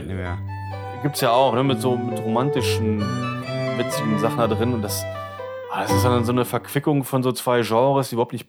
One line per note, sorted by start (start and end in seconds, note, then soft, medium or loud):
0.25 0.65 G2 soft
0.25 0.33 B5 medium
0.48 0.73 A5 medium
0.71 1.16 B4 soft
0.71 0.80 D5 soft
0.71 0.98 G5 medium
0.97 1.21 F#5 medium
1.18 1.67 G4 soft
1.18 1.26 D5 soft
1.18 1.58 E5 medium
1.56 1.65 D5 medium
1.65 2.03 A2 medium
1.65 2.12 F#4 medium
1.65 2.76 F#5 medium
2.11 3.00 A4 medium
2.11 2.19 C5 soft
2.55 2.93 G2 medium
2.55 2.64 B4 medium
3.00 3.38 B2 medium
3.00 3.45 D5 medium
3.00 3.09 D5 medium
3.00 3.21 F#6 loud
3.23 3.31 E6 loud
3.44 3.84 C3 medium
3.44 3.54 E5 medium
3.44 3.94 E5 medium
3.44 3.69 D6 medium
3.67 3.92 C6 medium
3.90 4.33 D3 medium
3.90 4.00 C5 medium
3.90 4.40 D5 medium
3.90 4.28 B5 medium
4.29 4.38 A5 medium
4.39 4.83 G2 medium
4.39 4.85 B4 medium
4.39 5.37 G5 medium
4.89 4.97 B4 soft
4.89 5.17 E5 medium
5.15 5.40 D5 medium
5.38 5.46 B4 soft
5.38 5.65 C5 medium
5.64 5.88 B4 soft
5.88 6.16 G2 medium
5.88 6.16 D4 medium
5.88 6.16 B4 medium
5.88 6.16 G5 medium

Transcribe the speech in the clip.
nicht mehr. Gibt's ja auch, ne? Mit so mit romantischen, witzigen Sachen da drin und das. Ah, das ist dann so eine Verquickung von so zwei Genres, die überhaupt nicht